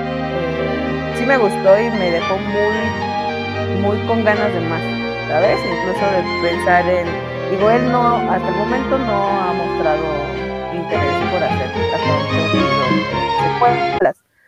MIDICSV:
0, 0, Header, 1, 8, 480
1, 0, Start_track
1, 0, Tempo, 539568
1, 1010, Time_signature, 3, 2, 24, 8
1, 6766, Tempo, 555042
1, 9646, Tempo, 542495
1, 12347, End_track
2, 0, Start_track
2, 0, Title_t, "Violin section"
2, 0, Program_c, 0, 48
2, 0, Note_on_c, 0, 72, 48
2, 983, Note_off_c, 0, 72, 0
2, 1017, Note_on_c, 0, 75, 48
2, 1969, Note_on_c, 0, 74, 47
2, 1976, Note_off_c, 0, 75, 0
2, 2445, Note_on_c, 0, 75, 58
2, 2448, Note_off_c, 0, 74, 0
2, 3853, Note_off_c, 0, 75, 0
2, 3866, Note_on_c, 0, 73, 57
2, 4816, Note_off_c, 0, 73, 0
2, 4837, Note_on_c, 0, 72, 55
2, 7675, Note_off_c, 0, 72, 0
2, 7713, Note_on_c, 0, 70, 44
2, 8197, Note_off_c, 0, 70, 0
2, 8204, Note_on_c, 0, 72, 43
2, 8638, Note_off_c, 0, 72, 0
2, 8688, Note_on_c, 0, 75, 56
2, 8910, Note_off_c, 0, 75, 0
2, 8934, Note_on_c, 0, 77, 48
2, 9171, Note_off_c, 0, 77, 0
2, 9176, Note_on_c, 0, 79, 54
2, 9414, Note_off_c, 0, 79, 0
2, 9417, Note_on_c, 0, 80, 60
2, 9653, Note_off_c, 0, 80, 0
2, 9656, Note_on_c, 0, 77, 94
2, 9877, Note_off_c, 0, 77, 0
2, 9906, Note_on_c, 0, 79, 81
2, 10134, Note_off_c, 0, 79, 0
2, 10138, Note_on_c, 0, 80, 91
2, 10375, Note_off_c, 0, 80, 0
2, 10379, Note_on_c, 0, 82, 89
2, 10611, Note_off_c, 0, 82, 0
2, 10614, Note_on_c, 0, 84, 95
2, 10733, Note_off_c, 0, 84, 0
2, 10742, Note_on_c, 0, 85, 85
2, 10850, Note_on_c, 0, 87, 94
2, 10857, Note_off_c, 0, 85, 0
2, 11089, Note_on_c, 0, 85, 101
2, 11091, Note_off_c, 0, 87, 0
2, 11330, Note_off_c, 0, 85, 0
2, 11330, Note_on_c, 0, 84, 90
2, 11562, Note_on_c, 0, 82, 92
2, 11570, Note_off_c, 0, 84, 0
2, 11800, Note_off_c, 0, 82, 0
2, 11801, Note_on_c, 0, 80, 91
2, 11925, Note_off_c, 0, 80, 0
2, 11931, Note_on_c, 0, 79, 84
2, 12050, Note_off_c, 0, 79, 0
2, 12050, Note_on_c, 0, 77, 86
2, 12284, Note_off_c, 0, 77, 0
2, 12288, Note_on_c, 0, 80, 87
2, 12347, Note_off_c, 0, 80, 0
2, 12347, End_track
3, 0, Start_track
3, 0, Title_t, "Violin"
3, 0, Program_c, 1, 40
3, 43, Note_on_c, 1, 75, 50
3, 279, Note_on_c, 1, 72, 58
3, 292, Note_off_c, 1, 75, 0
3, 520, Note_on_c, 1, 74, 66
3, 533, Note_off_c, 1, 72, 0
3, 769, Note_on_c, 1, 75, 54
3, 782, Note_off_c, 1, 74, 0
3, 1002, Note_off_c, 1, 75, 0
3, 1007, Note_on_c, 1, 79, 71
3, 1241, Note_off_c, 1, 79, 0
3, 1246, Note_on_c, 1, 80, 64
3, 1493, Note_on_c, 1, 82, 59
3, 1507, Note_off_c, 1, 80, 0
3, 1729, Note_on_c, 1, 84, 67
3, 1743, Note_off_c, 1, 82, 0
3, 1961, Note_off_c, 1, 84, 0
3, 1967, Note_on_c, 1, 86, 75
3, 2038, Note_off_c, 1, 86, 0
3, 2205, Note_on_c, 1, 82, 69
3, 2682, Note_on_c, 1, 80, 73
3, 2695, Note_off_c, 1, 82, 0
3, 2925, Note_on_c, 1, 79, 65
3, 2938, Note_off_c, 1, 80, 0
3, 3154, Note_off_c, 1, 79, 0
3, 3159, Note_on_c, 1, 75, 61
3, 3230, Note_off_c, 1, 75, 0
3, 3874, Note_on_c, 1, 77, 78
3, 3946, Note_off_c, 1, 77, 0
3, 4113, Note_on_c, 1, 79, 70
3, 4843, Note_on_c, 1, 84, 82
3, 4856, Note_off_c, 1, 79, 0
3, 5078, Note_on_c, 1, 82, 74
3, 5092, Note_off_c, 1, 84, 0
3, 5317, Note_off_c, 1, 82, 0
3, 5322, Note_on_c, 1, 80, 76
3, 5555, Note_off_c, 1, 80, 0
3, 5561, Note_on_c, 1, 84, 76
3, 5808, Note_on_c, 1, 82, 65
3, 5821, Note_off_c, 1, 84, 0
3, 6031, Note_off_c, 1, 82, 0
3, 6037, Note_on_c, 1, 80, 73
3, 6108, Note_off_c, 1, 80, 0
3, 6280, Note_on_c, 1, 72, 66
3, 6351, Note_off_c, 1, 72, 0
3, 6522, Note_on_c, 1, 73, 66
3, 6764, Note_on_c, 1, 75, 70
3, 6777, Note_off_c, 1, 73, 0
3, 6993, Note_on_c, 1, 77, 65
3, 7006, Note_off_c, 1, 75, 0
3, 7220, Note_off_c, 1, 77, 0
3, 7225, Note_on_c, 1, 78, 55
3, 7294, Note_off_c, 1, 78, 0
3, 7468, Note_on_c, 1, 81, 62
3, 7705, Note_off_c, 1, 81, 0
3, 7717, Note_on_c, 1, 82, 65
3, 7786, Note_off_c, 1, 82, 0
3, 7960, Note_on_c, 1, 77, 59
3, 8195, Note_off_c, 1, 77, 0
3, 8199, Note_on_c, 1, 80, 71
3, 8692, Note_on_c, 1, 79, 52
3, 8705, Note_off_c, 1, 80, 0
3, 9171, Note_off_c, 1, 79, 0
3, 9646, Note_on_c, 1, 65, 76
3, 9717, Note_off_c, 1, 65, 0
3, 9885, Note_on_c, 1, 67, 76
3, 9956, Note_off_c, 1, 67, 0
3, 10136, Note_on_c, 1, 68, 67
3, 10207, Note_off_c, 1, 68, 0
3, 10373, Note_on_c, 1, 70, 77
3, 10444, Note_off_c, 1, 70, 0
3, 10618, Note_on_c, 1, 72, 82
3, 10730, Note_off_c, 1, 72, 0
3, 10735, Note_on_c, 1, 73, 70
3, 10783, Note_off_c, 1, 73, 0
3, 10847, Note_on_c, 1, 75, 77
3, 11085, Note_off_c, 1, 75, 0
3, 11094, Note_on_c, 1, 73, 89
3, 11333, Note_on_c, 1, 72, 78
3, 11347, Note_off_c, 1, 73, 0
3, 11574, Note_on_c, 1, 70, 69
3, 11587, Note_off_c, 1, 72, 0
3, 11804, Note_off_c, 1, 70, 0
3, 11809, Note_on_c, 1, 68, 76
3, 11857, Note_off_c, 1, 68, 0
3, 11938, Note_on_c, 1, 67, 71
3, 12051, Note_on_c, 1, 65, 77
3, 12064, Note_off_c, 1, 67, 0
3, 12286, Note_on_c, 1, 68, 71
3, 12300, Note_off_c, 1, 65, 0
3, 12347, Note_off_c, 1, 68, 0
3, 12347, End_track
4, 0, Start_track
4, 0, Title_t, "Violin section"
4, 0, Program_c, 2, 48
4, 0, Note_on_c, 2, 67, 52
4, 1966, Note_on_c, 2, 68, 49
4, 1968, Note_off_c, 2, 67, 0
4, 2447, Note_off_c, 2, 68, 0
4, 2452, Note_on_c, 2, 67, 58
4, 4841, Note_on_c, 2, 64, 51
4, 4846, Note_off_c, 2, 67, 0
4, 5323, Note_off_c, 2, 64, 0
4, 5328, Note_on_c, 2, 65, 60
4, 6282, Note_on_c, 2, 67, 52
4, 6288, Note_off_c, 2, 65, 0
4, 6757, Note_off_c, 2, 67, 0
4, 6767, Note_on_c, 2, 65, 57
4, 9165, Note_on_c, 2, 64, 42
4, 9166, Note_off_c, 2, 65, 0
4, 9473, Note_off_c, 2, 64, 0
4, 9650, Note_on_c, 2, 65, 79
4, 9874, Note_off_c, 2, 65, 0
4, 9892, Note_on_c, 2, 67, 75
4, 10130, Note_on_c, 2, 68, 69
4, 10132, Note_off_c, 2, 67, 0
4, 10201, Note_off_c, 2, 68, 0
4, 10374, Note_on_c, 2, 70, 78
4, 10608, Note_off_c, 2, 70, 0
4, 10612, Note_on_c, 2, 72, 79
4, 10660, Note_off_c, 2, 72, 0
4, 10744, Note_on_c, 2, 73, 72
4, 10855, Note_on_c, 2, 75, 78
4, 10856, Note_off_c, 2, 73, 0
4, 11083, Note_on_c, 2, 73, 81
4, 11089, Note_off_c, 2, 75, 0
4, 11322, Note_off_c, 2, 73, 0
4, 11326, Note_on_c, 2, 72, 73
4, 11396, Note_off_c, 2, 72, 0
4, 11564, Note_on_c, 2, 70, 73
4, 11799, Note_on_c, 2, 68, 80
4, 11801, Note_off_c, 2, 70, 0
4, 11919, Note_on_c, 2, 67, 70
4, 11924, Note_off_c, 2, 68, 0
4, 12044, Note_off_c, 2, 67, 0
4, 12045, Note_on_c, 2, 65, 78
4, 12286, Note_off_c, 2, 65, 0
4, 12292, Note_on_c, 2, 68, 78
4, 12347, Note_off_c, 2, 68, 0
4, 12347, End_track
5, 0, Start_track
5, 0, Title_t, "Harpsichord"
5, 0, Program_c, 3, 6
5, 0, Note_on_c, 3, 39, 40
5, 0, Note_on_c, 3, 63, 38
5, 0, Note_on_c, 3, 72, 38
5, 964, Note_off_c, 3, 63, 0
5, 970, Note_off_c, 3, 72, 0
5, 991, Note_on_c, 3, 63, 37
5, 1004, Note_on_c, 3, 70, 40
5, 1934, Note_off_c, 3, 63, 0
5, 1940, Note_off_c, 3, 39, 0
5, 1940, Note_off_c, 3, 70, 0
5, 1941, Note_on_c, 3, 56, 41
5, 1956, Note_on_c, 3, 62, 44
5, 1970, Note_on_c, 3, 68, 42
5, 1985, Note_on_c, 3, 41, 47
5, 2419, Note_off_c, 3, 56, 0
5, 2419, Note_on_c, 3, 58, 40
5, 2421, Note_off_c, 3, 41, 0
5, 2427, Note_off_c, 3, 62, 0
5, 2432, Note_on_c, 3, 63, 43
5, 2434, Note_off_c, 3, 68, 0
5, 2441, Note_on_c, 3, 67, 44
5, 2457, Note_on_c, 3, 43, 44
5, 3834, Note_off_c, 3, 58, 0
5, 3840, Note_off_c, 3, 63, 0
5, 3844, Note_off_c, 3, 67, 0
5, 3847, Note_on_c, 3, 58, 43
5, 3852, Note_off_c, 3, 43, 0
5, 3862, Note_on_c, 3, 61, 43
5, 3875, Note_on_c, 3, 67, 42
5, 3891, Note_on_c, 3, 46, 45
5, 4797, Note_off_c, 3, 58, 0
5, 4804, Note_off_c, 3, 61, 0
5, 4810, Note_on_c, 3, 58, 45
5, 4811, Note_off_c, 3, 67, 0
5, 4812, Note_off_c, 3, 46, 0
5, 4821, Note_on_c, 3, 60, 42
5, 4834, Note_on_c, 3, 64, 45
5, 4848, Note_on_c, 3, 48, 49
5, 5288, Note_off_c, 3, 60, 0
5, 5289, Note_on_c, 3, 56, 43
5, 5291, Note_off_c, 3, 48, 0
5, 5292, Note_off_c, 3, 58, 0
5, 5299, Note_on_c, 3, 60, 44
5, 5305, Note_off_c, 3, 64, 0
5, 5315, Note_on_c, 3, 65, 43
5, 5327, Note_on_c, 3, 41, 47
5, 6239, Note_off_c, 3, 56, 0
5, 6244, Note_off_c, 3, 60, 0
5, 6252, Note_off_c, 3, 41, 0
5, 6252, Note_off_c, 3, 65, 0
5, 6258, Note_on_c, 3, 60, 42
5, 6272, Note_on_c, 3, 67, 43
5, 6284, Note_on_c, 3, 40, 48
5, 6732, Note_off_c, 3, 40, 0
5, 6739, Note_off_c, 3, 60, 0
5, 6747, Note_off_c, 3, 67, 0
5, 6748, Note_on_c, 3, 60, 41
5, 6758, Note_on_c, 3, 69, 41
5, 6772, Note_on_c, 3, 39, 44
5, 7675, Note_off_c, 3, 60, 0
5, 7680, Note_off_c, 3, 69, 0
5, 7681, Note_off_c, 3, 39, 0
5, 7691, Note_on_c, 3, 65, 38
5, 7706, Note_on_c, 3, 70, 38
5, 7719, Note_on_c, 3, 37, 42
5, 8155, Note_off_c, 3, 65, 0
5, 8165, Note_off_c, 3, 37, 0
5, 8166, Note_on_c, 3, 65, 35
5, 8179, Note_off_c, 3, 70, 0
5, 8179, Note_on_c, 3, 72, 35
5, 8194, Note_on_c, 3, 36, 40
5, 9121, Note_off_c, 3, 65, 0
5, 9128, Note_off_c, 3, 72, 0
5, 9145, Note_on_c, 3, 64, 37
5, 9159, Note_on_c, 3, 72, 37
5, 9437, Note_off_c, 3, 36, 0
5, 9608, Note_on_c, 3, 56, 56
5, 9621, Note_on_c, 3, 60, 52
5, 9623, Note_off_c, 3, 64, 0
5, 9630, Note_off_c, 3, 72, 0
5, 9631, Note_on_c, 3, 68, 56
5, 9647, Note_on_c, 3, 41, 58
5, 9865, Note_off_c, 3, 41, 0
5, 9884, Note_on_c, 3, 41, 60
5, 10103, Note_off_c, 3, 41, 0
5, 10123, Note_on_c, 3, 41, 57
5, 10343, Note_off_c, 3, 41, 0
5, 10370, Note_on_c, 3, 41, 53
5, 10557, Note_off_c, 3, 56, 0
5, 10568, Note_off_c, 3, 60, 0
5, 10568, Note_on_c, 3, 56, 53
5, 10574, Note_off_c, 3, 68, 0
5, 10582, Note_on_c, 3, 60, 59
5, 10587, Note_off_c, 3, 41, 0
5, 10595, Note_on_c, 3, 68, 56
5, 10609, Note_on_c, 3, 44, 65
5, 10827, Note_off_c, 3, 44, 0
5, 10855, Note_on_c, 3, 44, 57
5, 11045, Note_off_c, 3, 56, 0
5, 11056, Note_on_c, 3, 56, 56
5, 11063, Note_off_c, 3, 60, 0
5, 11066, Note_on_c, 3, 61, 58
5, 11069, Note_off_c, 3, 68, 0
5, 11070, Note_off_c, 3, 44, 0
5, 11082, Note_on_c, 3, 65, 56
5, 11096, Note_on_c, 3, 49, 59
5, 11310, Note_off_c, 3, 49, 0
5, 11333, Note_on_c, 3, 49, 61
5, 11548, Note_off_c, 3, 49, 0
5, 11577, Note_on_c, 3, 49, 56
5, 11789, Note_off_c, 3, 49, 0
5, 11817, Note_on_c, 3, 49, 57
5, 12029, Note_off_c, 3, 49, 0
5, 12057, Note_on_c, 3, 49, 63
5, 12269, Note_off_c, 3, 49, 0
5, 12297, Note_on_c, 3, 49, 57
5, 12347, Note_off_c, 3, 49, 0
5, 12347, Note_off_c, 3, 56, 0
5, 12347, Note_off_c, 3, 61, 0
5, 12347, Note_off_c, 3, 65, 0
5, 12347, End_track
6, 0, Start_track
6, 0, Title_t, "Viola section"
6, 0, Program_c, 4, 48
6, 0, Note_on_c, 4, 60, 50
6, 1008, Note_off_c, 4, 60, 0
6, 1013, Note_on_c, 4, 58, 49
6, 1954, Note_off_c, 4, 58, 0
6, 1973, Note_on_c, 4, 56, 48
6, 2447, Note_on_c, 4, 58, 52
6, 2450, Note_off_c, 4, 56, 0
6, 5316, Note_on_c, 4, 56, 52
6, 5323, Note_off_c, 4, 58, 0
6, 6263, Note_off_c, 4, 56, 0
6, 6285, Note_on_c, 4, 55, 47
6, 6764, Note_on_c, 4, 57, 51
6, 6768, Note_off_c, 4, 55, 0
6, 7692, Note_off_c, 4, 57, 0
6, 7712, Note_on_c, 4, 53, 44
6, 8196, Note_off_c, 4, 53, 0
6, 8199, Note_on_c, 4, 55, 51
6, 9449, Note_off_c, 4, 55, 0
6, 9642, Note_on_c, 4, 56, 66
6, 9713, Note_off_c, 4, 56, 0
6, 9886, Note_on_c, 4, 56, 57
6, 9957, Note_off_c, 4, 56, 0
6, 10131, Note_on_c, 4, 56, 52
6, 10202, Note_off_c, 4, 56, 0
6, 10369, Note_on_c, 4, 56, 51
6, 10440, Note_off_c, 4, 56, 0
6, 10616, Note_on_c, 4, 60, 60
6, 10687, Note_off_c, 4, 60, 0
6, 10853, Note_on_c, 4, 60, 59
6, 10924, Note_off_c, 4, 60, 0
6, 11093, Note_on_c, 4, 65, 69
6, 11164, Note_off_c, 4, 65, 0
6, 11334, Note_on_c, 4, 65, 56
6, 11405, Note_off_c, 4, 65, 0
6, 11575, Note_on_c, 4, 65, 62
6, 11646, Note_off_c, 4, 65, 0
6, 11816, Note_on_c, 4, 65, 57
6, 11887, Note_off_c, 4, 65, 0
6, 12051, Note_on_c, 4, 65, 54
6, 12122, Note_off_c, 4, 65, 0
6, 12290, Note_on_c, 4, 65, 61
6, 12347, Note_off_c, 4, 65, 0
6, 12347, End_track
7, 0, Start_track
7, 0, Title_t, "Cello section"
7, 0, Program_c, 5, 48
7, 0, Note_on_c, 5, 39, 46
7, 1969, Note_on_c, 5, 41, 48
7, 1972, Note_off_c, 5, 39, 0
7, 2439, Note_off_c, 5, 41, 0
7, 2452, Note_on_c, 5, 43, 54
7, 3886, Note_off_c, 5, 43, 0
7, 3886, Note_on_c, 5, 46, 54
7, 4844, Note_on_c, 5, 48, 55
7, 4845, Note_off_c, 5, 46, 0
7, 5324, Note_off_c, 5, 48, 0
7, 5327, Note_on_c, 5, 41, 53
7, 6268, Note_off_c, 5, 41, 0
7, 6289, Note_on_c, 5, 40, 52
7, 6760, Note_off_c, 5, 40, 0
7, 6767, Note_on_c, 5, 39, 52
7, 7694, Note_off_c, 5, 39, 0
7, 7719, Note_on_c, 5, 37, 48
7, 8200, Note_off_c, 5, 37, 0
7, 8200, Note_on_c, 5, 36, 50
7, 9449, Note_off_c, 5, 36, 0
7, 9651, Note_on_c, 5, 41, 73
7, 9722, Note_off_c, 5, 41, 0
7, 9892, Note_on_c, 5, 41, 65
7, 9963, Note_off_c, 5, 41, 0
7, 10134, Note_on_c, 5, 41, 69
7, 10204, Note_off_c, 5, 41, 0
7, 10375, Note_on_c, 5, 41, 65
7, 10446, Note_off_c, 5, 41, 0
7, 10616, Note_on_c, 5, 44, 66
7, 10687, Note_off_c, 5, 44, 0
7, 10859, Note_on_c, 5, 44, 67
7, 10930, Note_off_c, 5, 44, 0
7, 11096, Note_on_c, 5, 49, 71
7, 11167, Note_off_c, 5, 49, 0
7, 11335, Note_on_c, 5, 49, 70
7, 11406, Note_off_c, 5, 49, 0
7, 11573, Note_on_c, 5, 49, 69
7, 11644, Note_off_c, 5, 49, 0
7, 11806, Note_on_c, 5, 49, 64
7, 11877, Note_off_c, 5, 49, 0
7, 12045, Note_on_c, 5, 49, 65
7, 12116, Note_off_c, 5, 49, 0
7, 12282, Note_on_c, 5, 49, 69
7, 12347, Note_off_c, 5, 49, 0
7, 12347, End_track
8, 0, Start_track
8, 0, Title_t, "Double bass section"
8, 0, Program_c, 6, 48
8, 0, Note_on_c, 6, 39, 51
8, 1974, Note_off_c, 6, 39, 0
8, 1975, Note_on_c, 6, 29, 50
8, 2442, Note_off_c, 6, 29, 0
8, 2452, Note_on_c, 6, 31, 52
8, 3886, Note_off_c, 6, 31, 0
8, 3889, Note_on_c, 6, 34, 61
8, 4843, Note_on_c, 6, 36, 52
8, 4847, Note_off_c, 6, 34, 0
8, 5324, Note_off_c, 6, 36, 0
8, 5331, Note_on_c, 6, 29, 59
8, 6270, Note_off_c, 6, 29, 0
8, 6287, Note_on_c, 6, 28, 52
8, 6759, Note_off_c, 6, 28, 0
8, 6779, Note_on_c, 6, 39, 55
8, 7700, Note_off_c, 6, 39, 0
8, 7720, Note_on_c, 6, 37, 47
8, 8200, Note_off_c, 6, 37, 0
8, 8202, Note_on_c, 6, 36, 45
8, 9450, Note_off_c, 6, 36, 0
8, 9653, Note_on_c, 6, 29, 73
8, 9724, Note_off_c, 6, 29, 0
8, 9888, Note_on_c, 6, 29, 66
8, 9958, Note_off_c, 6, 29, 0
8, 10129, Note_on_c, 6, 29, 69
8, 10200, Note_off_c, 6, 29, 0
8, 10375, Note_on_c, 6, 29, 69
8, 10445, Note_off_c, 6, 29, 0
8, 10615, Note_on_c, 6, 32, 69
8, 10686, Note_off_c, 6, 32, 0
8, 10853, Note_on_c, 6, 32, 75
8, 10924, Note_off_c, 6, 32, 0
8, 11096, Note_on_c, 6, 37, 73
8, 11166, Note_off_c, 6, 37, 0
8, 11334, Note_on_c, 6, 37, 75
8, 11404, Note_off_c, 6, 37, 0
8, 11574, Note_on_c, 6, 37, 70
8, 11645, Note_off_c, 6, 37, 0
8, 11817, Note_on_c, 6, 37, 61
8, 11888, Note_off_c, 6, 37, 0
8, 12057, Note_on_c, 6, 37, 72
8, 12128, Note_off_c, 6, 37, 0
8, 12295, Note_on_c, 6, 37, 70
8, 12347, Note_off_c, 6, 37, 0
8, 12347, End_track
0, 0, End_of_file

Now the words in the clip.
Eh, sí me gustó y me dejó muy, muy con ganas de más, ¿sabes? Incluso de pensar en. Digo, él no, hasta el momento no ha mostrado interés por hacer, hasta donde tengo entendido, eh, secuelas.